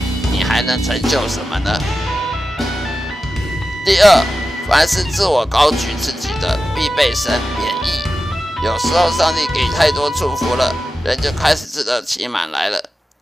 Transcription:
Already playing: tonewheel organ F#3
0.00 fingered electric bass B0, tonewheel organ B3 D4, open hi-hat
0.24 fingered electric bass B0, kick, open hi-hat
0.76 fingered electric bass B0, open hi-hat
1.01 fingered electric bass F#1, snare, open hi-hat
1.54 fingered electric bass B0, kick
1.67 floor tom
1.80 fingered electric bass B0, lead electric guitar A4, kick, crash
2.07 lead electric guitar B4
2.32 fingered electric bass B0, lead electric guitar E5
2.57 fingered electric bass B0, lead electric guitar F#5, snare, open hi-hat
2.85 lead electric guitar A5
3.11 lead electric guitar B5
3.23 kick
3.36 fingered electric bass B0, kick, open hi-hat
3.62 lead electric guitar B5
3.88 fingered electric bass B0
4.13 fingered electric bass B0, snare, open hi-hat
4.66 fingered electric bass B0
4.92 fingered electric bass B0, kick, open hi-hat
5.44 fingered electric bass B0
5.70 fingered electric bass B0, snare, open hi-hat
6.24 fingered electric bass B0, lead electric guitar A4
6.36 kick
6.49 fingered electric bass B0, kick, open hi-hat
6.75 lead electric guitar B4
7.02 fingered electric bass B0, lead electric guitar D5
7.28 fingered electric bass B0, snare, open hi-hat
7.56 lead electric guitar B4
7.81 fingered electric bass B0, lead electric guitar D5
8.05 fingered electric bass E1, kick, open hi-hat
8.32 lead electric guitar E5
8.57 fingered electric bass E1, lead electric guitar B4
8.83 fingered electric bass E1, snare, open hi-hat
9.49 kick
9.62 fingered electric bass E1, kick, open hi-hat
10.15 fingered electric bass E1
10.41 fingered electric bass E1, snare, open hi-hat
10.94 fingered electric bass E1
11.18 fingered electric bass D1, kick, open hi-hat

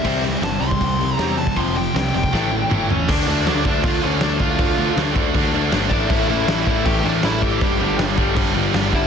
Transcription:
Already playing: lead electric guitar E5
0.04 picked electric bass C2, overdriven electric guitar C3 G3 C4, kick, crash
0.23 overdriven electric guitar C3 G3, open hi-hat
0.41 picked electric bass G1, overdriven electric guitar C3 G3, lead electric guitar A5, snare, open hi-hat
0.61 picked electric bass C2, overdriven electric guitar C3 G3, lead electric guitar C6, open hi-hat
0.71 kick
0.78 picked electric bass C2, overdriven electric guitar C3 G3, kick, open hi-hat
0.99 overdriven electric guitar C3 G3, open hi-hat
1.14 overdriven electric guitar C3 G3 C4, lead electric guitar A#5
1.19 picked electric bass E2, snare, open hi-hat
1.36 overdriven electric guitar C3 G3, lead electric guitar A5, open hi-hat
1.47 kick
1.56 picked electric bass F1, overdriven electric guitar F2 C3 F3, lead electric guitar C6, kick, open hi-hat
1.76 overdriven electric guitar F2 C3, lead electric guitar G5, open hi-hat
1.94 picked electric bass C2, overdriven electric guitar F2 C3, lead electric guitar G5, snare, open hi-hat
2.14 picked electric bass F1, overdriven electric guitar F2 C3, lead electric guitar G5, open hi-hat
2.23 kick
2.33 picked electric bass A1, overdriven electric guitar A2 E3 A3, kick, snare
2.50 overdriven electric guitar A2 E3
2.69 picked electric bass G1, overdriven electric guitar A2 E3 A3, mid tom
2.89 overdriven electric guitar A2 E3, lead electric guitar C#4 C#5, floor tom
3.08 picked electric bass D2, overdriven electric guitar D3 A3 D4, lead electric guitar D4 D5, kick, crash
3.26 picked electric bass D2, overdriven electric guitar D3 A3 D4, lead electric guitar D4 D5, crash
3.45 picked electric bass D2, overdriven electric guitar D3 A3 D4, snare, crash
3.65 picked electric bass D2, overdriven electric guitar D3 A3 D4, lead electric guitar D4 D5, kick, crash
3.82 picked electric bass D2, overdriven electric guitar D3 A3 D4, lead electric guitar F4 F5, kick, crash
4.02 picked electric bass D2, overdriven electric guitar D3 A3 D4, lead electric guitar C#4 C#5, crash
4.21 picked electric bass D2, overdriven electric guitar D3 A3 D4, lead electric guitar D4 D5, snare, crash
4.39 overdriven electric guitar D3 A3 D4, lead electric guitar F4 F5, kick, crash
4.58 picked electric bass D2, overdriven electric guitar D3 A3 D4, kick, crash
4.77 picked electric bass D2, overdriven electric guitar D3 A3 D4, crash
4.96 picked electric bass D2, overdriven electric guitar D3 A3 D4, snare, crash
5.16 picked electric bass D2, overdriven electric guitar D3 A3 D4, kick, crash
5.35 picked electric bass D2, overdriven electric guitar D3 A3 D4, kick, crash
5.53 picked electric bass D2, overdriven electric guitar D3 A3 D4, crash
5.72 picked electric bass G1, overdriven electric guitar D3 A3 D4, snare, crash
5.89 picked electric bass A1, overdriven electric guitar A2 E3 A3, lead electric guitar D4 D5, kick, crash
6.09 picked electric bass A1, overdriven electric guitar A2 E3 A3, lead electric guitar E4 E5, kick, crash
6.28 picked electric bass A1, overdriven electric guitar A2 E3 A3, lead electric guitar E4 E5, crash
6.46 picked electric bass A1, overdriven electric guitar A2 E3 A3, snare, crash
6.66 picked electric bass A1, overdriven electric guitar A2 E3 A3, lead electric guitar E4 E5, kick, crash
6.85 picked electric bass A1, overdriven electric guitar A2 E3 A3, lead electric guitar G4 G5, kick, crash
7.03 picked electric bass A1, overdriven electric guitar A2 E3 A3, lead electric guitar D4 D5, crash
7.22 picked electric bass A1, overdriven electric guitar A2 E3 A3, lead electric guitar E4 E5, snare, crash
7.41 overdriven electric guitar A2 E3 A3, lead electric guitar G4 G5, kick, crash
7.61 picked electric bass G1, overdriven electric guitar G2 D3 G3, kick, crash
7.79 picked electric bass G1, overdriven electric guitar G2 D3 G3, crash
7.98 picked electric bass G1, overdriven electric guitar G2 D3 G3, snare, crash
8.18 picked electric bass G1, overdriven electric guitar G2 D3 G3, kick, crash
8.35 picked electric bass G1, overdriven electric guitar G2 D3 G3, kick, crash
8.53 picked electric bass G1, overdriven electric guitar G2 D3 G3, crash
8.74 picked electric bass G1, overdriven electric guitar G2 D3 G3, snare, crash
8.93 overdriven electric guitar G2 D3 G3, lead electric guitar E4 E5, kick, crash

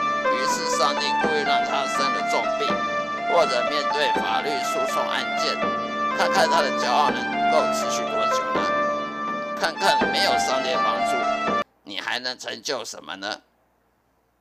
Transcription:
Already playing: viola da gamba D2, hurdy-gurdy D5
0.01 frame drum
0.24 hurdy-gurdy C5
0.48 hurdy-gurdy B4, frame drum
0.72 hurdy-gurdy D5
0.97 hurdy-gurdy A5, frame drum
1.20 hurdy-gurdy G5, frame drum
1.46 hurdy-gurdy F5, frame drum
1.63 hurdy-gurdy F5
1.69 hurdy-gurdy E5
1.95 hurdy-gurdy D5, frame drum
2.19 hurdy-gurdy F5
2.44 hurdy-gurdy E5
2.68 hurdy-gurdy D5, frame drum
3.18 hurdy-gurdy F5
3.42 hurdy-gurdy E5, frame drum
3.67 hurdy-gurdy D5, frame drum
3.90 hurdy-gurdy A5
4.15 viola da gamba D2, hurdy-gurdy G5, frame drum
4.40 hurdy-gurdy F5, frame drum
4.63 hurdy-gurdy E5
4.88 hurdy-gurdy D5
5.13 hurdy-gurdy F5
5.38 hurdy-gurdy E5, frame drum
5.62 hurdy-gurdy D5, frame drum
5.87 frame drum
6.11 hurdy-gurdy C5
6.36 hurdy-gurdy B4, frame drum
6.61 hurdy-gurdy D5
6.83 hurdy-gurdy A5, frame drum
7.08 hurdy-gurdy G5, frame drum
7.33 hurdy-gurdy F5
7.58 hurdy-gurdy E5
7.82 hurdy-gurdy D5
8.07 hurdy-gurdy E5
8.31 hurdy-gurdy C5, frame drum
8.55 hurdy-gurdy D5, frame drum
8.79 frame drum
9.04 frame drum
9.28 frame drum
9.75 fiddle A5, hurdy-gurdy A5
9.99 viola da gamba D2, fiddle G5, hurdy-gurdy G5, frame drum
10.25 hurdy-gurdy F5, frame drum
10.50 hurdy-gurdy E5, fiddle E5
10.73 fiddle D5, hurdy-gurdy D5, frame drum
10.98 fiddle F5, hurdy-gurdy F5
11.22 fiddle E5, hurdy-gurdy E5, frame drum
11.28 fiddle F5
11.35 fiddle E5
11.46 fiddle D5, hurdy-gurdy D5, frame drum

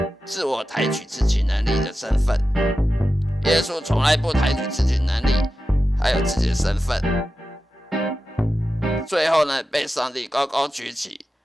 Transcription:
0.76 clean electric guitar D#3 A3 C4 G4
1.21 analog synth bass A1
1.66 clean electric guitar D#3 A3 C4 G4
2.11 analog synth bass G1
2.55 clean electric guitar F3 A#3 D4 G4
2.78 analog synth bass A1
3.00 analog synth bass G1
3.44 clean electric guitar F3 A#3 D4 G4
3.90 analog synth bass A1
4.33 analog synth bass C2, clean electric guitar G3 C4 D#4 G4
4.57 clean electric guitar G3 C4 D#4 G4
4.79 analog synth bass C2
5.23 analog synth bass F#1, clean electric guitar G3 C4 D#4 G4
5.69 analog synth bass G1
6.13 clean electric guitar F3 A#3 D4 G4
6.36 analog synth bass A#1
6.59 analog synth bass F1
7.03 clean electric guitar F3 A#3 D4 G4
7.92 clean electric guitar G3 C4 D#4 G4
8.38 analog synth bass A1
8.82 clean electric guitar G3 C4 D#4 G4

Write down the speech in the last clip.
自我抬举自己能力的身份，耶稣从来不抬举自己能力，还有自己的身份。最后呢，被上帝高高举起，